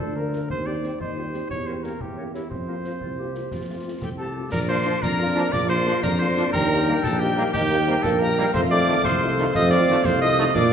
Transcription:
0.00 D2 D4 A4
0.15 F3 A#3 F4 A#4
0.32 F3 A#3 F4 A#4, snare
0.50 D#2 C4 C5, concert bass drum
0.66 G3 C4 G4 C5 D5
0.82 G3 C4 G4 C5, snare
1.00 D#2 D#4 C5, concert bass drum
1.15 G3 C4 F4 G4 C5
1.33 G3 C4 G4 C5, snare
1.50 E2 C#5, concert bass drum
1.66 A#3 C#4 G4 A#4 C5 C#5
1.83 A#3 C#4 G4 A#4 C#5, snare
2.00 E2 E4 G4, concert bass drum
2.18 A#3 C#4 G4 A#4 C#5
2.34 A#3 C#4 E4 G4 A#4 C#5, snare
2.50 F2 C4 C5, concert bass drum
2.68 A#3 C4 F4 A#4 C5
2.84 A#3 C4 F4 A#4 C5, snare
3.01 C2 F4, concert bass drum
3.18 A#3 C4 F4 G4
3.35 A#3 C4 F4, snare
3.51 F2 F4, concert bass drum, snare
3.69 A3 C4 F4
3.85 A3 C4 F4
4.01 C2 G4 A4 G5, concert bass drum, snare
4.17 A3 C4 F4 G4 A4 A5
4.36 A3 C4 F4
4.52 A#1 A#4 D5 A#5, concert bass drum, snare, crash
4.69 A#3 D4 F4 C5 C6
4.85 F3 A#3 D4 F4
5.02 F2 D4 A#4 D5 A#5, concert bass drum, snare
5.19 A#3 D4 F4
5.35 F3 A#3 D4 F4, snare
5.52 A#1 F4 A#4 D5 D6, concert bass drum, snare
5.69 A#3 D4 F4 C5 C6, snare
5.87 F3 A#3 D4 F4, snare
6.03 F2 D4 A#4 D5 A#5, concert bass drum, snare
6.19 A#3 D4 F4 C5 C6
6.37 F3 A#3 D4 F4, snare
6.53 D#2 A#4 G5 A#5, concert bass drum, snare, crash
6.70 A#3 D#4 G4
6.87 G3 A#3 D#4 G4
7.03 A#1 A4 A5, concert bass drum, snare
7.19 A#3 D#4 G4 G5
7.37 G3 A#3 D#4 G4, snare
7.53 D#2 D#4 G4 A#4 G5, concert bass drum, snare
7.70 A#3 D#4 G4, snare
7.87 G3 A#3 C4 D#4 G4, snare
8.02 A#1 A#3 A4 A5, concert bass drum, snare
8.19 A#3 D#4 G4 A#4 A#5
8.37 G3 A#3 D#4 G4, snare
8.54 F2 A3 A4 C5 F5 C6, concert bass drum, snare, crash
8.71 A3 D#4 F4 D5 D6
8.87 D#3 A3 D#4 F4
9.04 C2 A4 C5 F5 C6, concert bass drum, snare
9.22 A3 D#4 F4
9.38 D#3 A3 D#4 F4, snare
9.54 F2 C4 A4 D#5 F5 D#6, concert bass drum, snare
9.71 A3 D#4 F4 D5 D6, snare
9.88 D#3 A3 D#4 F4, snare
10.04 C2 A4 C5 F5 C6, concert bass drum, snare
10.21 A3 D#4 F4 D#5 D#6
10.38 D#3 A3 D#4 F4, snare
10.54 A#2 D4 A#4 D5 F5 D6, concert bass drum, snare, crash

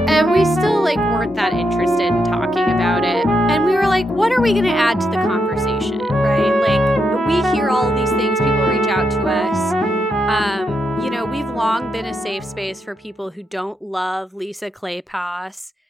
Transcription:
0.09 G#3 A#3 D4 D#4
0.27 F4
0.36 D#2 D#3
0.55 F#4
0.65 F#3 C#4 D#4 F4 A#4
0.96 A#1 G#4
1.23 F#3 C#4 D#4 F4
1.42 F#4
1.51 A#1 F4
1.80 F#3 C#4 D#4 F4
2.09 A#1 A#2
2.37 F#3 C#4 D#4 F4
2.55 F#4
2.66 A#1 A#2
2.83 G#4
2.95 F#3 C#4 D#4 F4
3.13 A#4
3.24 A#1 A#2 G#4
3.52 F#3 C#4 D#4 F4
3.72 F#4
3.82 A#1
4.09 F#3 C#4 D#4 F4
4.37 A#1 A#2
4.66 F#3 C#4 D#4 F4
4.87 E4
4.94 F#2 E4
5.15 F#4
5.22 G#3 A3 E4 F#4 A4
5.52 C#2 A4
5.80 G#3 A3 E4 F#4
6.00 B4
6.09 C#2 C#3 C#5
6.38 G#3 A3 E4 F#4
6.67 C#2 C#3
6.95 G#3 A3 D#4 E4 F#4
7.14 E4
7.25 C#2
7.43 F#4
7.52 G#3 A3 E4 F#4 G#4
7.72 A4
7.82 C#2
8.10 G#3 A3 E4 F#4
8.39 C#2 C#3
8.66 G#3 A3 E4 F#4
8.96 C#2
9.23 G#3 A3 D#4 E4 F#4
9.41 E4
9.52 F#2
9.71 F#4
9.80 F#3 G#3 A3 E4 A4
10.10 C#2 G#4
10.38 F#3 G#3 A3 E4
10.58 F#4
10.67 C#2 C#3 E4
10.97 F#3 G#3 A3 E4
11.24 C#2
11.52 F#3 G#3 A3 D#4 E4
11.73 E4
11.81 C#2
12.02 F#4
12.09 F#3 G#3 A3 E4
12.31 G#4
12.39 C#2 C#3 A4
12.68 F#3 G#3 A3 E4
12.95 C#2
13.24 F#3 G#3 A3 E4
13.52 C#2
13.80 F#3 G#3 A3 E4

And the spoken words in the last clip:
And we still like weren't that interested in talking about it. And we were like, what are we going to add to the conversation, right? Like we hear all these things, people reach out to us. Um, you know, we've long been a safe space for people who don't love Lisa Kleypas